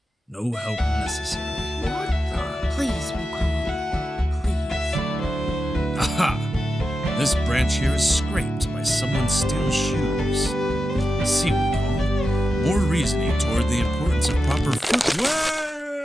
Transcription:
0.53 fiddle E5
0.77 upright bass D2, twelve-string acoustic guitar D3 E3 A3 E4 F#4, fiddle F#5
1.05 upright bass D2, twelve-string acoustic guitar A3 E4 F#4, fiddle A5
1.31 upright bass D2, twelve-string acoustic guitar E3 A3 E4 F#4, fiddle A5
1.57 upright bass D2, twelve-string acoustic guitar A3 E4 F#4
1.81 twelve-string acoustic guitar D3 E3 A3 E4 F#4, upright bass D3
1.86 fiddle F#5
2.09 upright bass D2, twelve-string acoustic guitar A3 E4 F#4, fiddle E5
2.33 upright bass D2, twelve-string acoustic guitar E3 A3 E4 F#4
2.37 fiddle D5
2.60 upright bass D2, twelve-string acoustic guitar A3 E4 F#4
2.64 fiddle E5
2.87 upright bass D2, twelve-string acoustic guitar D3 E3 A3 E4 F#4
3.13 upright bass D2, twelve-string acoustic guitar A3 E4 F#4, fiddle E5
3.39 upright bass D2, twelve-string acoustic guitar E3 A3 E4 F#4
3.65 upright bass D2, twelve-string acoustic guitar A3 E4 F#4, fiddle F#5
3.92 twelve-string acoustic guitar D3 E3 A3 E4 F#4, upright bass D3
4.18 upright bass D2, twelve-string acoustic guitar A3 E4 F#4
4.44 upright bass D2, twelve-string acoustic guitar E3 A3 E4 F#4
4.70 upright bass D2, twelve-string acoustic guitar E4 F#4, fiddle E5
4.74 twelve-string acoustic guitar A3
4.93 upright bass D2, twelve-string acoustic guitar D3, clean electric guitar F#3, fiddle D5
4.97 twelve-string acoustic guitar E3 A3 E4 F#4, clean electric guitar D4
5.20 upright bass D2, twelve-string acoustic guitar E4 F#4, fiddle C5
5.25 twelve-string acoustic guitar A3
5.48 upright bass D2, twelve-string acoustic guitar E3 A3 E4 F#4
5.74 upright bass D2, twelve-string acoustic guitar A3 E4 F#4, fiddle B4
6.01 upright bass D2, twelve-string acoustic guitar D3 E3 A3 E4 F#4, fiddle A4
6.28 upright bass A2, twelve-string acoustic guitar A3 E4 F#4
6.53 upright bass A2, twelve-string acoustic guitar E3 A3 E4 F#4, fiddle A4
6.80 upright bass D2, twelve-string acoustic guitar A3 E4 F#4, fiddle C5
7.05 upright bass D2, twelve-string acoustic guitar D3 E3 A3 E4 F#4, clean electric guitar F#3 D4, fiddle D5
7.31 upright bass D2, twelve-string acoustic guitar A3 E4 F#4
7.35 fiddle E5
7.58 upright bass D2, twelve-string acoustic guitar E3 A3 E4 F#4
7.83 upright bass D2, twelve-string acoustic guitar A3 E4 F#4
8.10 upright bass D2, twelve-string acoustic guitar D3 E3 A3 E4 F#4
8.36 upright bass A2, twelve-string acoustic guitar A3 E4 F#4
8.62 upright bass A2, twelve-string acoustic guitar E3 A3 E4 F#4
8.87 upright bass A1, twelve-string acoustic guitar A3 E4 F#4, fiddle E5
9.14 upright bass G1, twelve-string acoustic guitar G2 D3 G3 B3 D4 G4, fiddle D5
9.40 upright bass G1, twelve-string acoustic guitar G3 B3 D4 G4, fiddle C5
9.66 upright bass G1, twelve-string acoustic guitar G3 B3 D4 G4
9.91 upright bass G1, twelve-string acoustic guitar G3 B3 D4 G4, fiddle B4
10.18 upright bass G1, twelve-string acoustic guitar G2 D3 G3 B3 D4 G4, fiddle A4
10.43 upright bass D2, twelve-string acoustic guitar G3 B3 D4 G4, fiddle B4
10.69 upright bass D2, twelve-string acoustic guitar G3 B3 D4 G4
10.89 fiddle C5
10.94 upright bass G1, twelve-string acoustic guitar G3 B3 D4 G4, fiddle D5
11.20 upright bass G1, twelve-string acoustic guitar G2 D3 G3 B3 D4 G4
11.47 upright bass G1, twelve-string acoustic guitar G3 B3 D4 G4, fiddle G5
11.71 upright bass G1, twelve-string acoustic guitar G3 B3 D4 G4, fiddle E5
11.98 upright bass G1, twelve-string acoustic guitar G3 B3 D4 G4, fiddle D5
12.23 upright bass G1, twelve-string acoustic guitar G2 D3 G3 B3 D4 G4, fiddle B4
12.49 upright bass D2, twelve-string acoustic guitar G3 B3 D4 G4
12.76 upright bass D2, twelve-string acoustic guitar G3 B3 D4 G4
13.03 upright bass G1, twelve-string acoustic guitar G3 B3 D4 G4, fiddle E5
13.28 upright bass D2, twelve-string acoustic guitar D3 E3 A3 D4 F#4, clean electric guitar F#3 E4, fiddle D5
13.54 upright bass D2, twelve-string acoustic guitar D4 F#4, fiddle C5
13.59 twelve-string acoustic guitar A3
13.80 upright bass D2, twelve-string acoustic guitar E3 A3 D4
13.85 twelve-string acoustic guitar F#4
14.06 upright bass D2, twelve-string acoustic guitar D4 F#4
14.10 twelve-string acoustic guitar A3, fiddle B4
14.33 upright bass D2, twelve-string acoustic guitar D3 E3 A3 D4 F#4, fiddle A4
14.59 upright bass A2, twelve-string acoustic guitar A3 D4 F#4

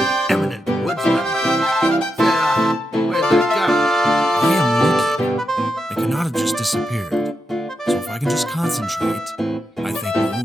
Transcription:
Already playing: bandoneon C5 D5 G5, violin G5
0.29 nylon-string guitar G2 C3 G3 C4 D4 G4, string section C4 D4 G4
0.66 nylon-string guitar G2 B2 D3 G3 B3 G4, string section B3 D4 G4
0.88 violin F5, bandoneon F5
0.97 bandoneon G4 C5 E5, violin E5
1.04 nylon-string guitar C3 E3 G3 C4 E4, string section C4 E4 G4
1.15 violin F5, bandoneon F5
1.25 violin G5, bandoneon G5
1.34 bandoneon C5 E5 G5, violin G5
1.43 nylon-string guitar C3 E3 G3 C4 E4, string section C4 E4 G4
1.62 bandoneon G5 A5, violin A5
1.67 violin G5
1.71 bandoneon A5, violin A5
1.81 nylon-string guitar C3 E3 G3 C4 E4, string section C4 E4 G4, bandoneon G5, violin G5
1.91 bandoneon F5, violin F5
2.00 bandoneon G5, violin G5
2.18 nylon-string guitar C3 E3 A3 C4 E4, string section C4 E4 A4, bandoneon C5 E5 A5, violin A5
2.56 nylon-string guitar C3 E3 A3 C4 E4, string section C4 E4 A4
2.93 nylon-string guitar C3 E3 A3 C4 E4, string section C4 E4 A4
3.13 violin C5, bandoneon C5
3.22 bandoneon F4 A4 D5, violin D5
3.30 nylon-string guitar D3 A3 D4 F4, string section D4 F4 A4
3.40 bandoneon F5, violin F5
3.49 bandoneon E5, violin E5
3.67 nylon-string guitar D3 A3 D4 F4, string section D4 F4 A4, bandoneon F4 A4 D5, violin D5
4.04 nylon-string guitar D3 A3 D4 F4, string section D4 F4 A4
4.42 nylon-string guitar G3 C4 E4, string section G3 C4 E4 G4
4.79 nylon-string guitar G2 B2 D3 G3 B3 G4, string section B3 D4 G4
5.18 nylon-string guitar G2 B2 D3 G3 B3 G4, string section B3 D4 G4
5.38 bandoneon B4
5.48 bandoneon C5
5.57 nylon-string guitar A2 E3 B3 C4 E4
5.77 bandoneon E5
5.95 nylon-string guitar A2 E3 B3 C4 E4, bandoneon A4
6.15 bandoneon B4
6.34 nylon-string guitar A2 E3 B3 C4 E4, bandoneon C5
6.54 bandoneon D5
6.72 nylon-string guitar D3 A3 D4 F4
7.11 nylon-string guitar D3 A3 D4 F4
7.49 nylon-string guitar D3 A3 D4 F4
7.69 bandoneon C5
7.79 bandoneon D5
7.86 nylon-string guitar B2 D3 B3 D4 F4
8.07 bandoneon F5
8.24 nylon-string guitar B2 D3 B3 D4 F4, bandoneon B4
8.46 bandoneon C5
8.62 nylon-string guitar B2 D3 B3 D4 F4, bandoneon D5
8.82 bandoneon E5
9.00 nylon-string guitar E2 A2 E3 A3 C4 E4
9.38 nylon-string guitar E2 A2 E3 A3 C4 E4
9.76 nylon-string guitar E2 B2 E3 G#3 B3 E4
9.95 bandoneon D5, violin D5
10.04 bandoneon E5, violin E5
10.14 nylon-string guitar A2 E3 G3 C4 E4, string section C4 G4 A4
10.32 violin G5, bandoneon G5

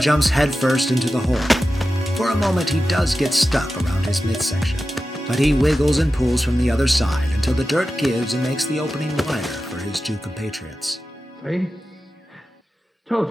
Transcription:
Already playing: ambient pad B3 C#4 E4 F#4 C#5
0.00 synth pluck C#4
0.15 sub bass C#2
0.26 sub bass C#2, synth pluck E4, kick, closed hi-hat
0.42 synth pluck G#4
0.53 synth pluck B3, closed hi-hat
0.61 closed hi-hat
0.70 synth pluck C#4, closed hi-hat
0.75 closed hi-hat
0.97 synth pluck E4, closed hi-hat
1.07 synth pluck G#4, closed hi-hat
1.24 synth pluck C#4, kick
1.35 sub bass G#1, synth pluck B3, clap
1.40 clap
1.44 clap
1.52 synth pluck B3, closed hi-hat
1.62 sub bass F#2, ambient pad C#4, synth pluck C#4, kick, closed hi-hat
1.89 synth pluck E4
2.06 sub bass F#2, synth pluck F#4, closed hi-hat
2.16 synth pluck B3, closed hi-hat
2.33 sub bass F#2, synth pluck C#4
2.44 sub bass F#2, clap, closed hi-hat
2.49 closed hi-hat
2.53 closed hi-hat
2.61 synth pluck E4, closed hi-hat
2.68 closed hi-hat
2.71 sub bass F#2, synth pluck F#4, closed hi-hat
2.88 synth pluck C#4
2.98 sub bass F#2, synth pluck B3, kick
3.15 synth pluck B3, closed hi-hat
3.26 synth pluck C#4, closed hi-hat, high bongo
3.42 kick
3.53 synth pluck E4, clap
3.70 synth pluck F#4, closed hi-hat
3.80 sub bass F#2, synth pluck B3, kick, closed hi-hat
3.97 synth pluck C#4
4.07 high bongo
4.16 closed hi-hat
4.24 sub bass F#2, synth pluck E4
4.35 synth pluck F#4, closed hi-hat, high bongo
4.52 sub bass F#2, synth pluck C#4
4.62 sub bass F#2, synth pluck B3, kick, closed hi-hat
4.79 synth pluck B3, closed hi-hat
4.89 synth pluck C#4, closed hi-hat
5.16 synth pluck E4
5.33 synth pluck B3, closed hi-hat
5.44 sub bass F#1, synth pluck C#4, closed hi-hat
5.61 sub bass C#2, synth pluck F#4, kick
5.71 synth pluck B4, clap
5.88 synth pluck B4, closed hi-hat
5.98 sub bass C#2, ambient pad B3 C#4 E4 G#4 C#5, synth pluck B3, kick

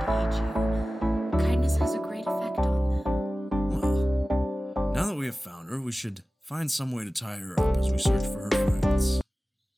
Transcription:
Already playing: downlifter
0.07 sub bass A1, synth stab A3 C#4 E4
0.55 sub bass A1, synth stab A3 C#4 E4
1.01 sub bass A1, synth stab A3 C#4 E4
1.32 sub bass D2, synth stab F#3 D4 E4
1.80 synth stab F#3 D4 E4
2.26 synth stab F#3 D4 E4
2.57 sub bass C2, synth stab G3 C4 D4
3.05 sub bass A1, synth stab G3 C4 D4
3.51 sub bass G1, synth stab G3 C4 D4
3.82 sub bass C2, synth stab G3 C4 D4
4.30 sub bass C2, synth stab G3 C4 D4
4.76 sub bass G1, synth stab G3 C4 D4
7.57 sub bass C2, synth stab G3 C4 D4, soft synth lead A4, kick, closed hi-hat
7.89 closed hi-hat
8.05 sub bass A1, synth stab G3 C4 D4, soft synth lead G4, kick
8.20 closed hi-hat
8.51 sub bass G1, synth stab G3 C4 D4, soft synth lead C5, finger snap, snare, closed hi-hat
8.68 kick
8.83 sub bass C2, synth stab G3 C4 D4, soft synth lead D5, kick, closed hi-hat
9.14 closed hi-hat

